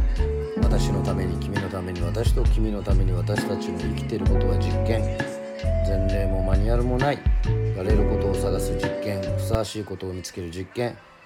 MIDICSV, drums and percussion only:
0, 0, Header, 1, 2, 480
1, 0, Start_track
1, 0, Tempo, 909091
1, 331, Time_signature, 4, 2, 24, 8
1, 5042, End_track
2, 0, Start_track
2, 0, Title_t, "Drums"
2, 85, Note_on_c, 9, 42, 58
2, 87, Note_on_c, 9, 82, 45
2, 104, Note_on_c, 9, 37, 29
2, 138, Note_off_c, 9, 42, 0
2, 140, Note_off_c, 9, 82, 0
2, 157, Note_off_c, 9, 37, 0
2, 330, Note_on_c, 9, 42, 81
2, 331, Note_on_c, 9, 36, 107
2, 334, Note_on_c, 9, 82, 58
2, 383, Note_off_c, 9, 42, 0
2, 384, Note_off_c, 9, 36, 0
2, 387, Note_off_c, 9, 82, 0
2, 565, Note_on_c, 9, 42, 70
2, 568, Note_on_c, 9, 82, 53
2, 617, Note_off_c, 9, 42, 0
2, 620, Note_off_c, 9, 82, 0
2, 709, Note_on_c, 9, 82, 52
2, 762, Note_off_c, 9, 82, 0
2, 816, Note_on_c, 9, 82, 74
2, 823, Note_on_c, 9, 42, 98
2, 826, Note_on_c, 9, 37, 96
2, 869, Note_off_c, 9, 82, 0
2, 875, Note_off_c, 9, 42, 0
2, 879, Note_off_c, 9, 37, 0
2, 1033, Note_on_c, 9, 42, 68
2, 1063, Note_on_c, 9, 82, 50
2, 1086, Note_off_c, 9, 42, 0
2, 1116, Note_off_c, 9, 82, 0
2, 1195, Note_on_c, 9, 36, 86
2, 1248, Note_off_c, 9, 36, 0
2, 1294, Note_on_c, 9, 36, 90
2, 1298, Note_on_c, 9, 42, 77
2, 1299, Note_on_c, 9, 82, 66
2, 1346, Note_off_c, 9, 36, 0
2, 1350, Note_off_c, 9, 42, 0
2, 1352, Note_off_c, 9, 82, 0
2, 1528, Note_on_c, 9, 36, 85
2, 1538, Note_on_c, 9, 42, 54
2, 1538, Note_on_c, 9, 82, 44
2, 1581, Note_off_c, 9, 36, 0
2, 1591, Note_off_c, 9, 42, 0
2, 1591, Note_off_c, 9, 82, 0
2, 1672, Note_on_c, 9, 82, 47
2, 1724, Note_off_c, 9, 82, 0
2, 1770, Note_on_c, 9, 82, 78
2, 1774, Note_on_c, 9, 42, 92
2, 1784, Note_on_c, 9, 37, 126
2, 1823, Note_off_c, 9, 82, 0
2, 1827, Note_off_c, 9, 42, 0
2, 1837, Note_off_c, 9, 37, 0
2, 2004, Note_on_c, 9, 42, 69
2, 2006, Note_on_c, 9, 82, 48
2, 2024, Note_on_c, 9, 37, 31
2, 2057, Note_off_c, 9, 42, 0
2, 2059, Note_off_c, 9, 82, 0
2, 2077, Note_off_c, 9, 37, 0
2, 2249, Note_on_c, 9, 42, 72
2, 2251, Note_on_c, 9, 36, 115
2, 2253, Note_on_c, 9, 82, 63
2, 2302, Note_off_c, 9, 42, 0
2, 2303, Note_off_c, 9, 36, 0
2, 2306, Note_off_c, 9, 82, 0
2, 2483, Note_on_c, 9, 42, 71
2, 2487, Note_on_c, 9, 82, 50
2, 2536, Note_off_c, 9, 42, 0
2, 2540, Note_off_c, 9, 82, 0
2, 2628, Note_on_c, 9, 82, 53
2, 2681, Note_off_c, 9, 82, 0
2, 2737, Note_on_c, 9, 82, 69
2, 2741, Note_on_c, 9, 42, 89
2, 2745, Note_on_c, 9, 37, 99
2, 2790, Note_off_c, 9, 82, 0
2, 2794, Note_off_c, 9, 42, 0
2, 2798, Note_off_c, 9, 37, 0
2, 2952, Note_on_c, 9, 42, 63
2, 2982, Note_on_c, 9, 82, 50
2, 3005, Note_off_c, 9, 42, 0
2, 3035, Note_off_c, 9, 82, 0
2, 3217, Note_on_c, 9, 42, 76
2, 3219, Note_on_c, 9, 82, 62
2, 3270, Note_off_c, 9, 42, 0
2, 3272, Note_off_c, 9, 82, 0
2, 3448, Note_on_c, 9, 36, 84
2, 3457, Note_on_c, 9, 42, 64
2, 3457, Note_on_c, 9, 82, 45
2, 3501, Note_off_c, 9, 36, 0
2, 3510, Note_off_c, 9, 42, 0
2, 3510, Note_off_c, 9, 82, 0
2, 3591, Note_on_c, 9, 82, 53
2, 3643, Note_off_c, 9, 82, 0
2, 3688, Note_on_c, 9, 82, 67
2, 3693, Note_on_c, 9, 42, 102
2, 3703, Note_on_c, 9, 37, 118
2, 3740, Note_off_c, 9, 82, 0
2, 3746, Note_off_c, 9, 42, 0
2, 3756, Note_off_c, 9, 37, 0
2, 3834, Note_on_c, 9, 36, 81
2, 3887, Note_off_c, 9, 36, 0
2, 3925, Note_on_c, 9, 82, 43
2, 3926, Note_on_c, 9, 42, 67
2, 3945, Note_on_c, 9, 37, 31
2, 3978, Note_off_c, 9, 42, 0
2, 3978, Note_off_c, 9, 82, 0
2, 3998, Note_off_c, 9, 37, 0
2, 4170, Note_on_c, 9, 42, 80
2, 4171, Note_on_c, 9, 36, 119
2, 4171, Note_on_c, 9, 82, 58
2, 4223, Note_off_c, 9, 36, 0
2, 4223, Note_off_c, 9, 42, 0
2, 4224, Note_off_c, 9, 82, 0
2, 4404, Note_on_c, 9, 42, 68
2, 4406, Note_on_c, 9, 82, 51
2, 4457, Note_off_c, 9, 42, 0
2, 4459, Note_off_c, 9, 82, 0
2, 4549, Note_on_c, 9, 82, 50
2, 4601, Note_off_c, 9, 82, 0
2, 4655, Note_on_c, 9, 82, 68
2, 4661, Note_on_c, 9, 42, 101
2, 4664, Note_on_c, 9, 37, 91
2, 4708, Note_off_c, 9, 82, 0
2, 4714, Note_off_c, 9, 42, 0
2, 4717, Note_off_c, 9, 37, 0
2, 4874, Note_on_c, 9, 42, 74
2, 4900, Note_on_c, 9, 82, 46
2, 4926, Note_off_c, 9, 42, 0
2, 4953, Note_off_c, 9, 82, 0
2, 5042, End_track
0, 0, End_of_file